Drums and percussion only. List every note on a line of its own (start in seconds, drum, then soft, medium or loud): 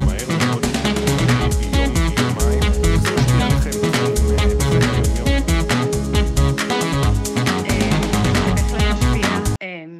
0.08 shaker soft
0.19 ride medium
0.19 shaker medium
0.30 snare medium
0.30 shaker soft
0.41 snare loud
0.41 clap loud
0.41 ride medium
0.41 shaker soft
0.53 ride soft
0.53 shaker soft
0.63 snare loud
0.63 ride medium
0.63 shaker medium
0.74 snare loud
0.74 ride medium
0.74 shaker soft
0.85 snare loud
0.85 ride medium
0.85 shaker soft
0.96 snare loud
0.96 ride medium
0.96 shaker soft
1.07 snare loud
1.07 ride medium
1.07 shaker medium
1.18 snare loud
1.18 ride medium
1.18 shaker soft
1.29 snare loud
1.29 clap loud
1.29 ride medium
1.29 shaker soft
1.41 shaker soft
1.51 kick loud
1.51 ride medium
1.51 shaker medium
1.63 ride soft
1.63 shaker soft
1.73 kick loud
1.73 ride medium
1.73 shaker soft
1.85 shaker soft
1.96 kick loud
1.96 ride medium
1.96 shaker medium
2.07 shaker soft
2.18 snare loud
2.18 clap loud
2.18 ride medium
2.18 shaker soft
2.29 shaker soft
2.40 ride medium
2.40 shaker medium
2.51 shaker soft
2.62 kick loud
2.62 ride medium
2.62 shaker soft
2.73 shaker soft
2.84 ride medium
2.84 shaker medium
2.95 shaker soft
3.06 clap loud
3.06 ride medium
3.06 shaker soft
3.17 snare loud
3.17 shaker soft
3.28 ride medium
3.28 shaker medium
3.40 shaker soft
3.50 kick loud
3.50 ride medium
3.50 shaker soft
3.62 shaker soft
3.72 ride medium
3.72 shaker medium
3.84 snare medium
3.84 shaker soft
3.94 snare loud
3.94 clap loud
3.94 ride medium
3.94 shaker soft
4.06 ride soft
4.06 shaker soft
4.16 ride medium
4.16 shaker medium
4.27 shaker soft
4.38 kick loud
4.38 ride medium
4.38 shaker soft
4.49 shaker soft
4.60 ride medium
4.60 shaker medium
4.71 shaker soft
4.82 snare loud
4.82 clap loud
4.82 ride medium
4.82 shaker soft
4.94 shaker soft
5.04 kick loud
5.04 ride medium
5.04 shaker medium
5.16 ride soft
5.16 shaker soft
5.26 kick loud
5.26 ride medium
5.26 shaker soft
5.38 shaker soft
5.48 kick loud
5.48 ride medium
5.48 shaker medium
5.60 shaker soft
5.71 snare loud
5.71 clap loud
5.71 ride medium
5.71 shaker soft
5.82 shaker soft
5.93 ride medium
5.93 shaker medium
6.04 shaker soft
6.15 kick loud
6.15 ride medium
6.15 shaker soft
6.26 shaker soft
6.37 ride medium
6.37 shaker medium
6.48 shaker soft
6.59 clap loud
6.59 ride medium
6.59 shaker soft
6.70 snare loud
6.70 shaker soft
6.81 ride medium
6.81 shaker medium
6.92 shaker soft
7.03 kick loud
7.03 ride medium
7.03 shaker soft
7.15 shaker soft
7.25 ride medium
7.25 shaker medium
7.37 snare medium
7.37 shaker soft
7.47 snare loud
7.47 clap loud
7.47 ride medium
7.47 shaker soft
7.59 ride soft
7.59 shaker soft
7.69 snare loud
7.69 ride medium
7.69 shaker medium
7.81 snare loud
7.81 ride medium
7.81 shaker soft
7.91 snare loud
7.91 ride medium
7.91 shaker soft
8.03 snare loud
8.03 ride medium
8.03 shaker soft
8.13 snare loud
8.13 ride medium
8.13 shaker medium
8.24 snare loud
8.24 ride medium
8.24 shaker soft
8.35 snare loud
8.35 clap loud
8.35 ride medium
8.35 shaker soft
8.47 shaker soft
8.57 kick loud
8.57 ride medium
8.57 shaker medium
8.69 ride soft
8.69 shaker soft
8.79 kick loud
8.79 ride medium
8.79 shaker soft
8.91 shaker soft
9.01 kick loud
9.01 ride medium
9.01 shaker medium
9.13 shaker soft
9.23 snare loud
9.23 clap loud
9.23 ride medium
9.23 shaker soft
9.35 shaker soft
9.45 ride medium
9.45 shaker medium